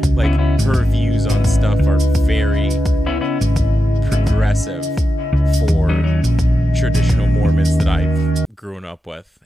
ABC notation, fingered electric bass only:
X:1
M:4/4
L:1/16
Q:"Swing 16ths" 1/4=85
K:C#dor
V:1 name="Fingered electric bass" clef=bass
C,,3 G,,,4 G,,,3 C,,6- | C,,2 z G,,,4 G,,,3 z4 C,,2 | D,,3 A,,,4 A,,,3 D,,6 |]